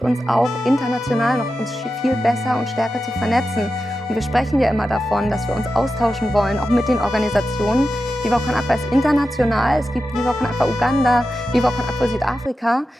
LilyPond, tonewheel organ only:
\new Staff \with { instrumentName = "Tonewheel organ" } { \time 12/8 \key b \minor \tempo 4. = 58 <a b b' d''>1. | <a b d' b'>1. | <b d' a' b'>1. | }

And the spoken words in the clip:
uns auch international noch uns viel besser und stärker zu vernetzen. Und wir sprechen ja immer davon, dass wir uns austauschen wollen, auch mit den Organisationen. Viva Con Aqua ist international. Es gibt Viva Con Aqua Uganda, Viva Con Aqua Südafrika.